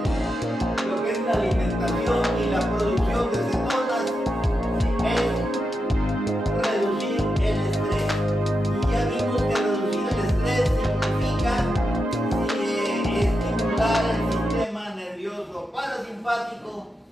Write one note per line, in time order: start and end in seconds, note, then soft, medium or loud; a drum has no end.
0.05 0.29 A#1 medium
0.05 1.83 A#3 medium
0.05 1.84 C#4 medium
0.05 5.50 C#4 medium
0.05 1.84 D#4 medium
0.05 11.72 G#4 medium
0.05 1.84 G#4 medium
0.05 1.85 C5 loud
0.05 5.50 D#5 medium
0.05 2.95 C6 medium
0.05 kick loud
0.05 closed hi-hat medium
0.05 crash medium
0.24 closed hi-hat soft
0.42 0.54 A#2 medium
0.42 closed hi-hat loud
0.60 0.72 A#1 medium
0.60 closed hi-hat medium
0.78 clap loud
0.78 closed hi-hat medium
0.97 closed hi-hat soft
1.15 closed hi-hat medium
1.33 1.96 A#1 loud
1.33 closed hi-hat medium
1.51 kick loud
1.51 closed hi-hat medium
1.70 closed hi-hat soft
1.87 2.93 A#3 medium
1.87 2.93 C#4 medium
1.87 2.93 D#4 medium
1.87 2.94 G#4 medium
1.87 2.94 C#5 loud
1.87 closed hi-hat medium
2.07 2.87 A#1 medium
2.07 closed hi-hat medium
2.25 clap loud
2.25 closed hi-hat medium
2.43 closed hi-hat soft
2.61 closed hi-hat medium
2.80 closed hi-hat medium
2.96 3.21 A#1 medium
2.96 5.49 A#3 medium
2.96 5.49 C#4 medium
2.96 5.50 D#4 medium
2.96 5.50 G#4 medium
2.96 5.50 C5 medium
2.96 5.51 A#5 medium
2.96 kick loud
2.96 closed hi-hat medium
3.16 closed hi-hat soft
3.34 3.46 A#2 medium
3.34 closed hi-hat medium
3.53 3.64 A#1 loud
3.53 closed hi-hat medium
3.71 clap loud
3.71 closed hi-hat medium
3.89 closed hi-hat soft
4.07 closed hi-hat loud
4.26 4.88 A#1 loud
4.26 closed hi-hat medium
4.44 kick loud
4.44 closed hi-hat medium
4.63 closed hi-hat soft
4.80 kick loud
4.80 closed hi-hat medium
4.99 5.43 A#1 medium
4.99 closed hi-hat medium
5.17 clap loud
5.17 closed hi-hat medium
5.36 closed hi-hat soft
5.54 5.86 G#3 medium
5.54 5.86 C4 medium
5.54 5.86 D#4 medium
5.54 5.87 F4 medium
5.54 5.87 C5 medium
5.54 8.44 F5 medium
5.54 14.64 C6 loud
5.54 closed hi-hat medium
5.72 closed hi-hat medium
5.89 6.14 G#1 medium
5.89 7.68 G#3 loud
5.89 7.69 C4 medium
5.89 7.69 D#4 medium
5.89 7.70 F4 medium
5.89 7.70 C5 loud
5.89 kick loud
5.89 closed hi-hat medium
6.09 closed hi-hat soft
6.26 6.39 G#2 medium
6.26 closed hi-hat medium
6.45 6.57 G#1 medium
6.45 closed hi-hat medium
6.64 clap loud
6.64 closed hi-hat medium
6.82 closed hi-hat soft
7.00 closed hi-hat medium
7.18 7.81 G#1 loud
7.18 closed hi-hat medium
7.36 kick loud
7.36 closed hi-hat medium
7.55 closed hi-hat soft
7.72 8.78 G#3 medium
7.72 8.79 C4 medium
7.72 8.79 D#4 medium
7.72 8.79 F4 medium
7.72 8.80 D#5 loud
7.72 closed hi-hat medium
7.91 8.72 G#1 medium
7.91 closed hi-hat medium
8.10 clap loud
8.10 closed hi-hat medium
8.28 closed hi-hat soft
8.46 11.72 G5 medium
8.46 closed hi-hat medium
8.65 closed hi-hat medium
8.82 9.06 G#1 loud
8.82 11.34 G#3 medium
8.82 11.35 C4 medium
8.82 11.35 D#4 medium
8.82 11.35 F4 medium
8.82 11.36 C5 medium
8.82 kick loud
8.82 closed hi-hat soft
9.01 closed hi-hat soft
9.19 9.31 G#2 medium
9.19 closed hi-hat medium
9.37 9.49 G#1 medium
9.37 closed hi-hat medium
9.56 clap loud
9.56 closed hi-hat medium
9.75 closed hi-hat soft
9.93 closed hi-hat medium
10.11 10.74 G#1 loud
10.11 closed hi-hat medium
10.29 kick loud
10.29 closed hi-hat medium
10.48 closed hi-hat soft
10.66 kick loud
10.66 closed hi-hat medium
10.84 11.21 G#1 medium
10.84 clap soft
10.84 closed hi-hat soft
11.03 clap loud
11.03 closed hi-hat medium
11.21 11.40 G#1 medium
11.21 closed hi-hat soft
11.39 11.51 D#2 medium
11.39 11.71 G#3 medium
11.39 11.71 C4 medium
11.39 11.72 D#4 medium
11.39 11.72 F4 medium
11.39 11.72 C5 medium
11.39 kick medium
11.39 closed hi-hat medium
11.58 11.69 F1 medium
11.58 closed hi-hat medium
11.74 11.99 A#1 loud
11.74 13.54 A#3 medium
11.74 13.54 C#4 medium
11.74 14.64 C#4 medium
11.74 13.54 D#4 medium
11.74 14.64 G#4 medium
11.74 13.55 G#4 medium
11.74 13.55 C5 loud
11.74 14.64 D#5 medium
11.74 kick loud
11.74 closed hi-hat soft
11.95 closed hi-hat soft
12.13 12.24 A#2 medium
12.13 closed hi-hat medium
12.31 12.43 A#1 loud
12.31 closed hi-hat medium
12.50 clap loud
12.50 closed hi-hat medium
12.68 closed hi-hat soft
12.86 closed hi-hat medium
13.04 13.67 A#1 loud
13.04 closed hi-hat medium
13.22 kick loud
13.22 closed hi-hat medium
13.41 closed hi-hat soft
13.58 14.63 A#3 medium
13.58 14.64 C#4 medium
13.58 14.64 D#4 medium
13.58 14.64 G#4 medium
13.58 14.64 C#5 loud
13.58 closed hi-hat medium
13.77 14.58 A#1 medium
13.77 closed hi-hat soft
13.95 clap loud
13.95 closed hi-hat medium
14.14 closed hi-hat soft
14.32 closed hi-hat medium
14.50 closed hi-hat medium